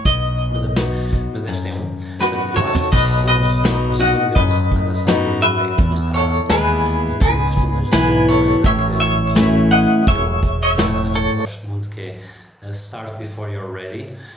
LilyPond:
<<
  \new Staff \with { instrumentName = "Clean electric guitar" } { \time 4/4 \key b \mixolydian \tempo 4 = 84 dis''2. <fis' b'>8 <a' cis''>8 | <b' dis''>8 <b' dis''>4 <dis'' fis''>8 <b' dis''>4. <b' e''>8~ | <b' e''>8 <a' cis''>8 <gis' b'>4 <gis' b'>4 <gis' b'>8 <a' cis''>8 | <cis'' e''>8 <cis'' e''>4 <dis'' fis''>8 <cis'' e''>8. <cis'' e''>8. <a' cis''>8 | }
  \new Staff \with { instrumentName = "Steel-string acoustic guitar" } { \time 4/4 \key b \mixolydian << { r4 <fis b dis' fis'>4 r4 <fis b dis' fis'>8 <dis' fis'>8 | r4 <fis b dis' fis'>8 <dis' fis'>8 r4 <fis b dis' fis'>8 fis'8 | r4 <gis b e'>4 r4 <e b e'>4 | r4 <e a cis' e'>4 r2 | } \\ { b,2 fis,2 | b,2 fis,2 | e,2 b,2 | a,2 gis,4 a,4 | } >> }
  \new Staff \with { instrumentName = "Fretless electric bass" } { \clef bass \time 4/4 \key b \mixolydian b,,2 r2 | b,,2 fis,2 | e,4 dis,4 cis,4 b,,4 | a,,2 e,,2 | }
  \new DrumStaff \with { instrumentName = "Drums" } \drummode { \time 4/4 <hh bd>8 hh8 <hh sn>8 <hh bd>8 r4 sn8 toml16 tomfh16 | <cymc bd>8 hh8 <hh sn>8 hh8 <hh bd>8 <hh bd>8 <hh sn>8 hh8 | <hh bd>8 hh8 <hh sn>8 hh8 <hh bd>8 <hh bd>8 <hh sn>8 hh8 | <hh bd>8 hh8 <hh sn>8 hh8 <hh bd>8 <hh bd>8 <hh sn>8 hh8 | }
>>